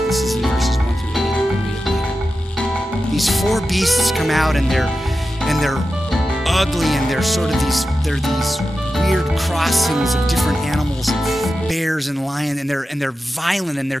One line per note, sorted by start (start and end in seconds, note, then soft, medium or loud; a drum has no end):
0.00 0.41 E4 medium
0.00 0.59 A4 loud
0.09 0.38 C2 loud
0.09 bombo rim medium
0.09 high conga soft
0.09 low conga medium
0.09 long guiro medium
0.27 high conga medium
0.43 0.82 B1 medium
0.43 0.69 C4 medium
0.43 0.69 E4 medium
0.43 0.81 F#4 medium
0.43 0.69 A4 medium
0.43 bombo low medium
0.43 bombo rim medium
0.43 high conga medium
0.43 short guiro medium
0.62 bombo rim medium
0.62 high conga medium
0.62 short guiro medium
0.80 1.37 E1 loud
0.80 1.17 E4 loud
0.80 bombo low medium
0.80 bombo rim medium
0.80 high conga soft
0.80 long guiro medium
1.15 1.40 B3 medium
1.15 1.40 E4 medium
1.15 1.33 G4 loud
1.15 1.41 G4 loud
1.15 bombo rim medium
1.15 high conga medium
1.15 short guiro medium
1.33 2.00 G4 loud
1.33 bombo rim medium
1.33 short guiro medium
1.50 1.79 G1 loud
1.50 bombo rim medium
1.50 high conga soft
1.50 low conga medium
1.50 long guiro medium
1.86 2.22 G1 medium
1.86 2.11 B3 medium
1.86 2.11 E4 medium
1.86 2.11 G4 loud
1.86 bombo low medium
1.86 bombo rim medium
1.86 high conga medium
1.86 low conga medium
1.86 short guiro medium
2.04 bombo rim medium
2.04 short guiro medium
2.21 2.78 E1 medium
2.21 bombo low medium
2.21 bombo rim medium
2.21 high conga soft
2.21 long guiro medium
2.57 2.82 B3 medium
2.57 2.82 E4 medium
2.57 2.82 G4 medium
2.57 bombo rim medium
2.57 high conga medium
2.57 short guiro medium
2.75 bombo rim medium
2.75 short guiro medium
2.92 3.21 G1 medium
2.92 bombo rim medium
2.92 high conga medium
2.92 long guiro medium
3.04 high conga medium
3.16 low conga medium
3.27 3.56 G1 loud
3.27 3.53 B3 medium
3.27 3.53 E4 medium
3.27 3.53 G4 medium
3.27 bombo low medium
3.27 bombo rim medium
3.27 low conga medium
3.27 short guiro medium
3.39 low conga medium
3.46 bombo rim medium
3.46 short guiro medium
3.52 low conga medium
3.63 4.20 E1 medium
3.63 bombo low medium
3.63 bombo rim medium
3.63 high conga soft
3.63 long guiro medium
3.82 4.15 B4 loud
3.98 4.24 B3 medium
3.98 4.24 E4 medium
3.98 4.24 G4 medium
3.98 bombo rim medium
3.98 high conga medium
3.98 short guiro medium
4.16 4.35 A4 medium
4.16 bombo rim medium
4.16 short guiro medium
4.34 4.63 B1 medium
4.34 4.53 G4 medium
4.34 bombo rim medium
4.34 high conga soft
4.34 low conga medium
4.34 long guiro medium
4.51 5.55 E4 medium
4.51 high conga medium
4.69 4.98 G1 medium
4.69 4.95 B3 medium
4.69 4.95 E4 soft
4.69 4.95 G4 medium
4.69 bombo low medium
4.69 bombo rim medium
4.69 high conga medium
4.69 low conga medium
4.69 short guiro medium
4.87 bombo rim medium
4.87 short guiro medium
5.05 5.62 A1 loud
5.05 bombo low medium
5.05 bombo rim medium
5.05 high conga soft
5.05 long guiro medium
5.40 5.65 C4 medium
5.40 5.66 E4 medium
5.40 5.66 A4 medium
5.40 bombo rim medium
5.40 high conga medium
5.40 short guiro medium
5.58 bombo rim medium
5.58 short guiro medium
5.76 6.05 E2 loud
5.76 bombo rim medium
5.76 high conga soft
5.76 low conga medium
5.76 long guiro medium
5.93 6.11 D5 medium
6.10 6.40 C2 medium
6.10 6.36 C4 medium
6.10 6.37 E4 medium
6.10 6.28 A4 medium
6.10 6.37 A4 medium
6.10 bombo low medium
6.10 bombo rim medium
6.10 high conga medium
6.10 short guiro medium
6.29 6.50 G4 medium
6.29 bombo rim medium
6.29 short guiro medium
6.47 7.04 A1 loud
6.47 6.64 E4 medium
6.47 bombo low medium
6.47 bombo rim medium
6.47 high conga soft
6.47 long guiro medium
6.65 6.85 D4 medium
6.82 7.00 A3 medium
6.82 7.07 C4 medium
6.82 7.07 E4 medium
6.82 7.08 A4 medium
6.82 bombo rim medium
6.82 high conga medium
6.82 short guiro medium
7.00 7.69 A3 loud
7.00 bombo rim medium
7.00 short guiro medium
7.18 7.47 E2 medium
7.18 bombo rim medium
7.18 high conga soft
7.18 low conga medium
7.18 long guiro medium
7.35 high conga medium
7.53 7.82 C2 medium
7.53 7.78 C4 medium
7.53 7.78 E4 medium
7.53 7.78 A4 medium
7.53 bombo low medium
7.53 bombo rim medium
7.53 high conga medium
7.53 low conga medium
7.53 short guiro medium
7.70 bombo rim medium
7.70 high conga medium
7.70 short guiro medium
7.87 8.45 D2 medium
7.87 bombo low medium
7.87 bombo rim medium
7.87 high conga soft
7.87 long guiro medium
8.24 8.49 D4 medium
8.24 8.49 F#4 medium
8.24 8.49 A4 loud
8.24 bombo rim medium
8.24 high conga medium
8.24 short guiro medium
8.41 bombo rim medium
8.41 short guiro medium
8.58 8.88 A1 loud
8.58 bombo rim medium
8.58 high conga soft
8.58 low conga medium
8.58 long guiro medium
8.77 8.94 D5 medium
8.94 9.23 D2 loud
8.94 9.20 D4 medium
8.94 9.20 F#4 medium
8.94 9.12 A4 medium
8.94 9.20 A4 medium
8.94 bombo low medium
8.94 bombo rim medium
8.94 high conga medium
8.94 short guiro medium
9.12 9.30 A4 medium
9.12 bombo rim medium
9.12 short guiro medium
9.30 9.88 E2 loud
9.30 9.52 E4 medium
9.30 bombo low medium
9.30 bombo rim medium
9.30 high conga soft
9.30 long guiro medium
9.50 9.68 D4 medium
9.65 9.84 A3 medium
9.65 9.91 B3 medium
9.65 9.91 E4 medium
9.65 9.91 G4 medium
9.65 bombo rim medium
9.65 high conga medium
9.65 short guiro medium
9.84 10.54 B3 loud
9.84 bombo rim medium
9.84 short guiro medium
10.01 10.31 B1 loud
10.01 bombo rim medium
10.01 high conga soft
10.01 low conga medium
10.01 long guiro medium
10.19 high conga medium
10.37 10.66 G2 medium
10.37 10.62 B3 medium
10.37 10.62 E4 medium
10.37 10.63 A4 loud
10.37 bombo low medium
10.37 bombo rim medium
10.37 high conga medium
10.37 low conga medium
10.37 short guiro medium
10.55 bombo rim medium
10.55 short guiro medium
10.72 11.30 A1 medium
10.72 bombo low medium
10.72 bombo rim medium
10.72 high conga soft
10.72 low conga medium
10.72 long guiro medium
11.07 11.33 C4 loud
11.07 11.33 E4 medium
11.07 11.33 A4 medium
11.07 bombo rim medium
11.07 high conga medium
11.07 short guiro medium
11.26 11.44 A4 medium
11.26 bombo rim medium
11.26 short guiro medium
11.43 11.71 E2 medium
11.43 11.63 E4 medium
11.43 bombo rim medium
11.43 high conga soft
11.43 low conga medium
11.43 long guiro medium
11.62 11.71 A4 medium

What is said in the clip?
This is in verses 1 through 8. You can read it later. These four beasts come out and they're and they're ugly and they're sort of these they're these weird crossings of different animals, bears and lions, and they're and they're violent and they're